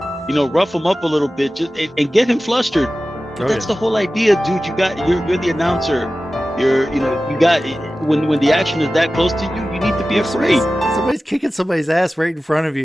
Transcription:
<<
  \new Staff \with { instrumentName = "Grand piano" } { \time 3/4 \key f \major \tempo 4 = 87 <e'' e'''>4 <f'' f'''>4. r8 | \key d \minor <f' d''>2 <d'' g''>4 | <a' f''>4 <g' e''>4 <f' d''>4 | <e' c''>2 <a' f''>4 |
<a' e''>4 <f' d''>4 <e' c''>8 <c'' a''>8 | }
  \new Staff \with { instrumentName = "Grand piano" } { \time 3/4 \key f \major f,16 c'16 a16 f'8 c'16 a16 f'16 c16 c'16 a16 f'16 | \key d \minor <d,, d,>8 <a d' f'>8 <d,, d,>8 <a d' f'>8 <d,, d,>8 <a d' f'>8 | <f,, f,>8 <a d' f'>8 <f,, f,>8 <a d' f'>8 <f,, f,>8 <a d' f'>8 | <a,,, a,,>8 <a c' e'>8 <a,,, a,,>8 <a c' e'>8 <a,,, a,,>8 <a c' e'>8 |
<c,, c,>8 <a c' e'>8 <c,, c,>8 <a c' e'>8 <c,, c,>8 <a c' e'>8 | }
>>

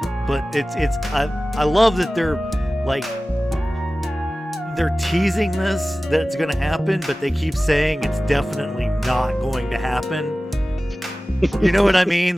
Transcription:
<<
  \new Staff \with { instrumentName = "Soft synth lead" } { \time 4/4 \key ees \dorian \tempo 4 = 60 aes''8 f''8 ges''4 ees''4 des''8 bes''8 | aes''8 f''4 ees''8 des''4 r8 ees''8~ | ees''8 ees''8 c''8 bes'2 r8 | }
  \new Staff \with { instrumentName = "Felt piano" } { \time 4/4 \key ees \dorian <bes, f bes aes' des''>2.~ <bes, f bes aes' des''>8 <ees bes f' ges' des''>8~ | <ees bes f' ges' des''>2.~ <ees bes f' ges' des''>8 r8 | <aes, ees bes f' ges' c''>2.~ <aes, ees bes f' ges' c''>8 <aes, ees bes f' ges' c''>8 | }
  \new Staff \with { instrumentName = "Clean electric guitar" } { \time 4/4 \key ees \dorian bes,4 aes8 <aes bes>8 bes8 f'4 ees8 | <ees f'>4 ges8 <ges des' f'>8 des'8 f'4. | <aes, f'>4 ges8 <ges c' f'>8 c'8 ees'16 f'4~ f'16 | }
  \new Staff \with { instrumentName = "FM bass" } { \clef bass \time 4/4 \key ees \dorian bes,,8 r16 ges,,4~ ges,,16 r8 des,8 r16 bes,,16 ees,8~ | ees,8 r16 ees,4. r16 f,16 ees16 r16 ees,16 ges,,8 | aes,,8 r16 aes,,4~ aes,,16 r8 f,,8 r16 c,16 aes,,8 | }
  \new DrumStaff \with { instrumentName = "Drums" } \drummode { \time 4/4 hh8 hh16 bd16 <hc hh>8 hh8 hh8 <hh bd>8 <hc hh>8 <hh bd>8 | hh8 hh8 <hc hh>8 hh8 hh8 <hh bd>8 <hc hh>8 <hh bd>8 | hh8 hh16 bd16 <hc hh>8 hh8 hh8 <hh bd>8 <hc hh>8 hh16 hh16 | }
>>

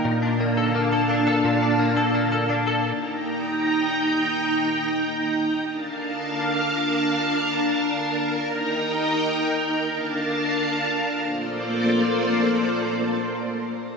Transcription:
<<
  \new Staff \with { instrumentName = "String machine" } { \time 4/4 \key bes \major \tempo 4 = 86 << { <d' f'' a''>1 | <ees' g'' bes''>1 | <d' f'' a''>1 | <ees' g'' bes''>2 <d' f'' a''>2 |
<bes f' a' c'' d''>1 | } \\ { bes1~ | bes1 | bes'1~ | bes'1 |
r1 | } >> }
  \new Staff \with { instrumentName = "Clean electric guitar" } { \time 4/4 \key bes \major bes,16 d'16 bes16 a'16 bes16 a'16 d'16 a'16 bes,16 d'16 bes16 a'16 bes16 a'16 d'16 a'16 | r1 | r1 | r1 |
r1 | }
>>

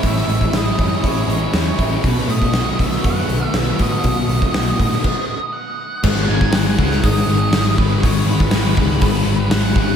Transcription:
<<
  \new Staff \with { instrumentName = "Lead electric guitar" } { \time 4/4 \key gis \phrygian \tempo 4 = 120 e''4 dis''4 cis''4 cis''8. r16 | b'8 dis''4 e''8 fis''4 e''8 dis''8~ | dis''2. fis''4 | fis''8 gis''8 fis''4 dis''4. b'8 |
cis''8 b'2~ b'8 fis''4 | }
  \new Staff \with { instrumentName = "Overdriven electric guitar" } { \time 4/4 \key gis \phrygian <a, gis cis' e'>8 gis8 e'8 cis'8 e'8 gis8 cis'8 e'8 | b,8 a8 fis'8 b8 fis'8 a8 b8 fis'8 | b,8 a8 fis'8 b8 r2 | r1 |
r1 | }
  \new Staff \with { instrumentName = "Distorted electric guitar" } { \clef bass \time 4/4 \key gis \phrygian <a, e cis' e'>4 gis8 e8 cis'8 e8 cis'8 e'8 | b,4 a8 dis8 b8 dis8 b8 fis'8 | b,4 a8 dis8 r2 | <gis, dis gis>4 <gis, dis gis>8 <dis gis>8 <gis, dis gis>4 <gis, dis gis>8 <dis gis>8 |
<gis, dis gis>4 <gis, dis gis>8 <dis gis>8 <gis, dis gis>4 <gis, dis gis>8 <dis gis>8 | }
  \new Staff \with { instrumentName = "Overdriven electric guitar" } { \clef bass \time 4/4 \key gis \phrygian r1 | r1 | r1 | <gis, dis gis>8 <gis, dis gis>8 <gis, dis gis>8 <gis, dis gis>8 <gis, dis gis>8 <gis, dis gis>8 <gis, dis gis>8 <gis, dis gis>8 |
<gis, dis gis>8 <gis, dis gis>8 <gis, dis gis>8 <gis, dis gis>8 <gis, dis gis>8 <gis, dis gis>8 <gis, dis gis>8 <gis, dis gis>8 | }
  \new Staff \with { instrumentName = "Picked electric bass" } { \clef bass \time 4/4 \key gis \phrygian a,,8 a,,8 a,,8 fis,8 a,,8 a,,8 e,8 a,,8 | b,,8 a,8 b,,8 b,,8 fis,8 b,,8 b,,8 a,8 | b,,8 b,,8 b,,8 a,8 r2 | gis,,8 gis,,8 gis,,8 cis,8 gis,,8 gis,,8 gis,,8 gis,,8 |
gis,,8 gis,,8 gis,,8 cis,8 gis,,8 gis,,8 gis,,8 gis,,8 | }
  \new DrumStaff \with { instrumentName = "Drums" } \drummode { \time 4/4 <hho bd>16 sn16 hho16 bd16 <hho sn>8 <hho bd>8 <hho bd>8 hho8 <hho sn>8 <hho bd>8 | <hho bd>16 sn16 hho16 bd16 <hho sn>8 <hho bd>16 sn16 <hho bd>8 hho8 <hho sn>8 <hho bd>8 | <hho bd>8 hho16 bd16 <hho sn>8 <hho bd>16 sn16 <cymc bd>4 r4 | <cymc bd>16 sn8 bd16 <hho sn>8 bd16 sn16 <hho bd>4 <hho sn>8 bd8 |
<hho bd>8. bd16 <hho sn>8 bd8 <hho bd>4 <hho sn>8 bd8 | }
>>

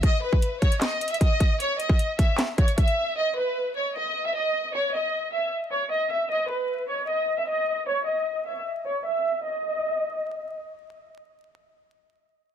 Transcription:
<<
  \new Staff \with { instrumentName = "Violin section" } { \time 4/4 \key dis \phrygian \tempo 4 = 153 dis''8 b'4 cis''8 dis''8. e''16 dis''4 | cis''8 dis''4 e''8 r8 cis''8 e''4 | dis''8 b'4 cis''8 dis''8. e''16 dis''4 | cis''8 dis''4 e''8 r8 cis''8 dis''8 e''8 |
dis''8 b'4 cis''8 dis''8. e''16 dis''4 | cis''8 dis''4 e''8 r8 cis''8 e''4 | dis''2. r4 | r1 | }
  \new DrumStaff \with { instrumentName = "Drums" } \drummode { \time 4/4 <hh bd>8. bd16 hh8 <hh bd>16 hh16 \tuplet 3/2 { <hc hh sn>16 r16 r16 hh16 hh16 hh16 } <hh bd>8 <hh bd>8 | hh8 hh16 bd16 hh8 <hh bd>8 <hc hh sn>8 <hh bd>16 hh16 <hh bd>16 hh8. | r4 r4 r4 r4 | r4 r4 r4 r4 |
r4 r4 r4 r4 | r4 r4 r4 r4 | r4 r4 r4 r4 | r4 r4 r4 r4 | }
>>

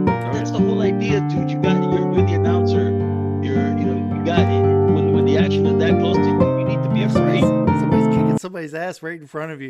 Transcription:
\new Staff \with { instrumentName = "Nylon-string guitar" } { \time 2/4 \key g \minor \tempo 4 = 58 << { bes'4. a'8 | g'4 r4 | <bes g'>4. <f' d''>16 <d' bes'>16 | <ees' c''>8. <f' d''>16 <ees' c''>16 <d' bes'>16 <c' a'>8 | } \\ { bes,16 d'16 g16 g'16 d16 c'16 fis16 fis'16 | g,16 bes16 g16 d8 bes16 g16 d16 | g,16 d16 g16 bes16 g16 bes16 g16 d16 | c16 ees16 a16 ees16 a16 ees16 a16 ees16 | } >> }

